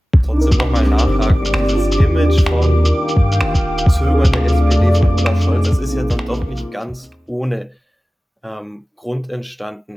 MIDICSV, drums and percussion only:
0, 0, Header, 1, 2, 480
1, 0, Start_track
1, 0, Key_signature, -3, "minor"
1, 0, Tempo, 465116
1, 146, Time_signature, 4, 2, 24, 8
1, 9690, End_track
2, 0, Start_track
2, 0, Title_t, "Drums"
2, 138, Note_on_c, 9, 36, 105
2, 241, Note_off_c, 9, 36, 0
2, 529, Note_on_c, 9, 36, 97
2, 532, Note_on_c, 9, 82, 55
2, 618, Note_on_c, 9, 26, 96
2, 632, Note_off_c, 9, 36, 0
2, 636, Note_off_c, 9, 82, 0
2, 722, Note_off_c, 9, 26, 0
2, 777, Note_on_c, 9, 82, 31
2, 880, Note_off_c, 9, 82, 0
2, 1017, Note_on_c, 9, 82, 53
2, 1120, Note_off_c, 9, 82, 0
2, 1258, Note_on_c, 9, 82, 31
2, 1340, Note_on_c, 9, 36, 97
2, 1361, Note_off_c, 9, 82, 0
2, 1443, Note_off_c, 9, 36, 0
2, 1498, Note_on_c, 9, 82, 55
2, 1587, Note_on_c, 9, 26, 97
2, 1601, Note_off_c, 9, 82, 0
2, 1690, Note_off_c, 9, 26, 0
2, 1739, Note_on_c, 9, 82, 42
2, 1843, Note_off_c, 9, 82, 0
2, 1977, Note_on_c, 9, 82, 57
2, 2062, Note_on_c, 9, 36, 110
2, 2080, Note_off_c, 9, 82, 0
2, 2165, Note_off_c, 9, 36, 0
2, 2454, Note_on_c, 9, 36, 100
2, 2455, Note_on_c, 9, 82, 54
2, 2543, Note_on_c, 9, 26, 99
2, 2557, Note_off_c, 9, 36, 0
2, 2558, Note_off_c, 9, 82, 0
2, 2646, Note_off_c, 9, 26, 0
2, 2702, Note_on_c, 9, 82, 31
2, 2805, Note_off_c, 9, 82, 0
2, 2943, Note_on_c, 9, 82, 55
2, 3046, Note_off_c, 9, 82, 0
2, 3183, Note_on_c, 9, 82, 31
2, 3265, Note_on_c, 9, 36, 101
2, 3286, Note_off_c, 9, 82, 0
2, 3369, Note_off_c, 9, 36, 0
2, 3426, Note_on_c, 9, 82, 56
2, 3514, Note_on_c, 9, 26, 102
2, 3529, Note_off_c, 9, 82, 0
2, 3618, Note_off_c, 9, 26, 0
2, 3657, Note_on_c, 9, 36, 61
2, 3660, Note_on_c, 9, 82, 43
2, 3760, Note_off_c, 9, 36, 0
2, 3763, Note_off_c, 9, 82, 0
2, 3902, Note_on_c, 9, 82, 57
2, 3987, Note_on_c, 9, 36, 119
2, 4005, Note_off_c, 9, 82, 0
2, 4090, Note_off_c, 9, 36, 0
2, 4377, Note_on_c, 9, 36, 101
2, 4383, Note_on_c, 9, 82, 53
2, 4474, Note_on_c, 9, 26, 105
2, 4480, Note_off_c, 9, 36, 0
2, 4486, Note_off_c, 9, 82, 0
2, 4577, Note_off_c, 9, 26, 0
2, 4626, Note_on_c, 9, 82, 31
2, 4729, Note_off_c, 9, 82, 0
2, 4859, Note_on_c, 9, 82, 54
2, 4962, Note_off_c, 9, 82, 0
2, 5103, Note_on_c, 9, 82, 31
2, 5186, Note_on_c, 9, 36, 108
2, 5206, Note_off_c, 9, 82, 0
2, 5289, Note_off_c, 9, 36, 0
2, 5341, Note_on_c, 9, 82, 56
2, 5429, Note_on_c, 9, 26, 103
2, 5444, Note_off_c, 9, 82, 0
2, 5532, Note_off_c, 9, 26, 0
2, 5582, Note_on_c, 9, 82, 42
2, 5685, Note_off_c, 9, 82, 0
2, 5823, Note_on_c, 9, 82, 57
2, 5904, Note_on_c, 9, 36, 117
2, 5926, Note_off_c, 9, 82, 0
2, 6007, Note_off_c, 9, 36, 0
2, 6295, Note_on_c, 9, 36, 106
2, 6300, Note_on_c, 9, 82, 52
2, 6388, Note_on_c, 9, 26, 103
2, 6398, Note_off_c, 9, 36, 0
2, 6403, Note_off_c, 9, 82, 0
2, 6492, Note_off_c, 9, 26, 0
2, 6541, Note_on_c, 9, 82, 30
2, 6623, Note_on_c, 9, 36, 62
2, 6645, Note_off_c, 9, 82, 0
2, 6726, Note_off_c, 9, 36, 0
2, 6782, Note_on_c, 9, 82, 52
2, 6885, Note_off_c, 9, 82, 0
2, 7021, Note_on_c, 9, 82, 30
2, 7103, Note_on_c, 9, 36, 107
2, 7124, Note_off_c, 9, 82, 0
2, 7206, Note_off_c, 9, 36, 0
2, 7262, Note_on_c, 9, 82, 54
2, 7348, Note_on_c, 9, 26, 103
2, 7365, Note_off_c, 9, 82, 0
2, 7452, Note_off_c, 9, 26, 0
2, 7494, Note_on_c, 9, 36, 61
2, 7500, Note_on_c, 9, 82, 44
2, 7597, Note_off_c, 9, 36, 0
2, 7603, Note_off_c, 9, 82, 0
2, 7740, Note_on_c, 9, 82, 54
2, 7844, Note_off_c, 9, 82, 0
2, 9690, End_track
0, 0, End_of_file